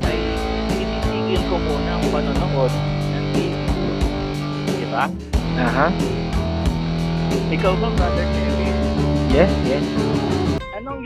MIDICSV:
0, 0, Header, 1, 4, 480
1, 0, Start_track
1, 0, Tempo, 662252
1, 23, Time_signature, 4, 2, 24, 8
1, 7669, End_track
2, 0, Start_track
2, 0, Title_t, "Distorted electric guitar"
2, 0, Program_c, 0, 30
2, 12, Note_on_c, 0, 45, 80
2, 21, Note_on_c, 0, 52, 82
2, 33, Note_on_c, 0, 57, 98
2, 961, Note_off_c, 0, 45, 0
2, 969, Note_on_c, 0, 45, 70
2, 971, Note_off_c, 0, 52, 0
2, 980, Note_on_c, 0, 52, 78
2, 985, Note_off_c, 0, 57, 0
2, 988, Note_on_c, 0, 57, 78
2, 1685, Note_off_c, 0, 45, 0
2, 1690, Note_off_c, 0, 52, 0
2, 1694, Note_off_c, 0, 57, 0
2, 1698, Note_on_c, 0, 43, 84
2, 1709, Note_on_c, 0, 50, 93
2, 1718, Note_on_c, 0, 55, 96
2, 2650, Note_off_c, 0, 43, 0
2, 2656, Note_off_c, 0, 50, 0
2, 2658, Note_off_c, 0, 55, 0
2, 2667, Note_on_c, 0, 55, 80
2, 2676, Note_on_c, 0, 50, 75
2, 2686, Note_on_c, 0, 43, 74
2, 3614, Note_off_c, 0, 55, 0
2, 3619, Note_off_c, 0, 50, 0
2, 3624, Note_off_c, 0, 43, 0
2, 3862, Note_on_c, 0, 40, 90
2, 3876, Note_on_c, 0, 47, 79
2, 3888, Note_on_c, 0, 52, 101
2, 4809, Note_off_c, 0, 40, 0
2, 4818, Note_off_c, 0, 47, 0
2, 4818, Note_on_c, 0, 40, 67
2, 4827, Note_on_c, 0, 47, 77
2, 4834, Note_off_c, 0, 52, 0
2, 4837, Note_on_c, 0, 52, 79
2, 5767, Note_off_c, 0, 47, 0
2, 5768, Note_off_c, 0, 40, 0
2, 5770, Note_on_c, 0, 50, 86
2, 5779, Note_off_c, 0, 52, 0
2, 5782, Note_on_c, 0, 57, 86
2, 5796, Note_on_c, 0, 62, 90
2, 6721, Note_off_c, 0, 50, 0
2, 6729, Note_off_c, 0, 57, 0
2, 6729, Note_on_c, 0, 50, 75
2, 6736, Note_off_c, 0, 62, 0
2, 6742, Note_on_c, 0, 57, 80
2, 6749, Note_on_c, 0, 62, 87
2, 7669, Note_off_c, 0, 50, 0
2, 7669, Note_off_c, 0, 57, 0
2, 7669, Note_off_c, 0, 62, 0
2, 7669, End_track
3, 0, Start_track
3, 0, Title_t, "Analog synth bass"
3, 0, Program_c, 1, 38
3, 22, Note_on_c, 1, 33, 104
3, 716, Note_off_c, 1, 33, 0
3, 745, Note_on_c, 1, 45, 99
3, 973, Note_off_c, 1, 45, 0
3, 984, Note_on_c, 1, 33, 109
3, 1678, Note_off_c, 1, 33, 0
3, 1707, Note_on_c, 1, 31, 102
3, 2640, Note_off_c, 1, 31, 0
3, 2668, Note_on_c, 1, 31, 95
3, 2896, Note_off_c, 1, 31, 0
3, 2910, Note_on_c, 1, 31, 102
3, 3137, Note_off_c, 1, 31, 0
3, 3868, Note_on_c, 1, 28, 104
3, 4560, Note_off_c, 1, 28, 0
3, 4588, Note_on_c, 1, 40, 95
3, 4815, Note_off_c, 1, 40, 0
3, 4825, Note_on_c, 1, 28, 108
3, 5518, Note_off_c, 1, 28, 0
3, 5537, Note_on_c, 1, 33, 106
3, 5769, Note_off_c, 1, 33, 0
3, 5779, Note_on_c, 1, 38, 111
3, 6473, Note_off_c, 1, 38, 0
3, 6502, Note_on_c, 1, 38, 93
3, 6731, Note_off_c, 1, 38, 0
3, 6741, Note_on_c, 1, 38, 96
3, 6970, Note_off_c, 1, 38, 0
3, 7218, Note_on_c, 1, 45, 91
3, 7329, Note_off_c, 1, 45, 0
3, 7340, Note_on_c, 1, 44, 84
3, 7450, Note_off_c, 1, 44, 0
3, 7459, Note_on_c, 1, 42, 98
3, 7569, Note_off_c, 1, 42, 0
3, 7579, Note_on_c, 1, 40, 95
3, 7669, Note_off_c, 1, 40, 0
3, 7669, End_track
4, 0, Start_track
4, 0, Title_t, "Drums"
4, 24, Note_on_c, 9, 36, 111
4, 24, Note_on_c, 9, 42, 102
4, 96, Note_off_c, 9, 36, 0
4, 96, Note_off_c, 9, 42, 0
4, 266, Note_on_c, 9, 42, 62
4, 338, Note_off_c, 9, 42, 0
4, 501, Note_on_c, 9, 42, 95
4, 506, Note_on_c, 9, 38, 106
4, 574, Note_off_c, 9, 42, 0
4, 578, Note_off_c, 9, 38, 0
4, 741, Note_on_c, 9, 42, 70
4, 745, Note_on_c, 9, 36, 86
4, 814, Note_off_c, 9, 42, 0
4, 818, Note_off_c, 9, 36, 0
4, 983, Note_on_c, 9, 42, 94
4, 986, Note_on_c, 9, 36, 108
4, 1056, Note_off_c, 9, 42, 0
4, 1059, Note_off_c, 9, 36, 0
4, 1227, Note_on_c, 9, 42, 69
4, 1299, Note_off_c, 9, 42, 0
4, 1465, Note_on_c, 9, 42, 95
4, 1470, Note_on_c, 9, 38, 111
4, 1538, Note_off_c, 9, 42, 0
4, 1542, Note_off_c, 9, 38, 0
4, 1705, Note_on_c, 9, 42, 57
4, 1707, Note_on_c, 9, 36, 94
4, 1777, Note_off_c, 9, 42, 0
4, 1780, Note_off_c, 9, 36, 0
4, 1946, Note_on_c, 9, 42, 88
4, 2019, Note_off_c, 9, 42, 0
4, 2183, Note_on_c, 9, 42, 57
4, 2255, Note_off_c, 9, 42, 0
4, 2420, Note_on_c, 9, 42, 79
4, 2425, Note_on_c, 9, 38, 106
4, 2493, Note_off_c, 9, 42, 0
4, 2497, Note_off_c, 9, 38, 0
4, 2666, Note_on_c, 9, 42, 67
4, 2667, Note_on_c, 9, 36, 87
4, 2738, Note_off_c, 9, 42, 0
4, 2739, Note_off_c, 9, 36, 0
4, 2906, Note_on_c, 9, 42, 92
4, 2909, Note_on_c, 9, 36, 112
4, 2979, Note_off_c, 9, 42, 0
4, 2981, Note_off_c, 9, 36, 0
4, 3147, Note_on_c, 9, 42, 64
4, 3219, Note_off_c, 9, 42, 0
4, 3272, Note_on_c, 9, 38, 30
4, 3344, Note_off_c, 9, 38, 0
4, 3386, Note_on_c, 9, 42, 85
4, 3390, Note_on_c, 9, 38, 107
4, 3458, Note_off_c, 9, 42, 0
4, 3462, Note_off_c, 9, 38, 0
4, 3629, Note_on_c, 9, 42, 59
4, 3702, Note_off_c, 9, 42, 0
4, 3756, Note_on_c, 9, 38, 29
4, 3829, Note_off_c, 9, 38, 0
4, 3864, Note_on_c, 9, 42, 90
4, 3867, Note_on_c, 9, 36, 120
4, 3936, Note_off_c, 9, 42, 0
4, 3940, Note_off_c, 9, 36, 0
4, 4109, Note_on_c, 9, 42, 64
4, 4182, Note_off_c, 9, 42, 0
4, 4345, Note_on_c, 9, 42, 98
4, 4349, Note_on_c, 9, 38, 100
4, 4417, Note_off_c, 9, 42, 0
4, 4422, Note_off_c, 9, 38, 0
4, 4586, Note_on_c, 9, 36, 88
4, 4587, Note_on_c, 9, 42, 70
4, 4659, Note_off_c, 9, 36, 0
4, 4659, Note_off_c, 9, 42, 0
4, 4824, Note_on_c, 9, 42, 99
4, 4825, Note_on_c, 9, 36, 110
4, 4897, Note_off_c, 9, 36, 0
4, 4897, Note_off_c, 9, 42, 0
4, 5062, Note_on_c, 9, 42, 70
4, 5135, Note_off_c, 9, 42, 0
4, 5187, Note_on_c, 9, 38, 30
4, 5260, Note_off_c, 9, 38, 0
4, 5296, Note_on_c, 9, 42, 96
4, 5301, Note_on_c, 9, 38, 115
4, 5369, Note_off_c, 9, 42, 0
4, 5373, Note_off_c, 9, 38, 0
4, 5540, Note_on_c, 9, 42, 65
4, 5613, Note_off_c, 9, 42, 0
4, 5782, Note_on_c, 9, 36, 107
4, 5784, Note_on_c, 9, 38, 57
4, 5854, Note_off_c, 9, 36, 0
4, 5856, Note_off_c, 9, 38, 0
4, 5907, Note_on_c, 9, 38, 51
4, 5979, Note_off_c, 9, 38, 0
4, 6029, Note_on_c, 9, 38, 59
4, 6102, Note_off_c, 9, 38, 0
4, 6147, Note_on_c, 9, 38, 61
4, 6219, Note_off_c, 9, 38, 0
4, 6266, Note_on_c, 9, 38, 67
4, 6338, Note_off_c, 9, 38, 0
4, 6388, Note_on_c, 9, 38, 65
4, 6460, Note_off_c, 9, 38, 0
4, 6506, Note_on_c, 9, 38, 79
4, 6579, Note_off_c, 9, 38, 0
4, 6628, Note_on_c, 9, 38, 70
4, 6700, Note_off_c, 9, 38, 0
4, 6742, Note_on_c, 9, 36, 104
4, 6746, Note_on_c, 9, 38, 77
4, 6814, Note_off_c, 9, 36, 0
4, 6818, Note_off_c, 9, 38, 0
4, 6866, Note_on_c, 9, 38, 77
4, 6939, Note_off_c, 9, 38, 0
4, 6986, Note_on_c, 9, 38, 89
4, 7058, Note_off_c, 9, 38, 0
4, 7109, Note_on_c, 9, 38, 70
4, 7181, Note_off_c, 9, 38, 0
4, 7228, Note_on_c, 9, 38, 91
4, 7301, Note_off_c, 9, 38, 0
4, 7346, Note_on_c, 9, 38, 84
4, 7418, Note_off_c, 9, 38, 0
4, 7466, Note_on_c, 9, 38, 91
4, 7539, Note_off_c, 9, 38, 0
4, 7586, Note_on_c, 9, 38, 85
4, 7658, Note_off_c, 9, 38, 0
4, 7669, End_track
0, 0, End_of_file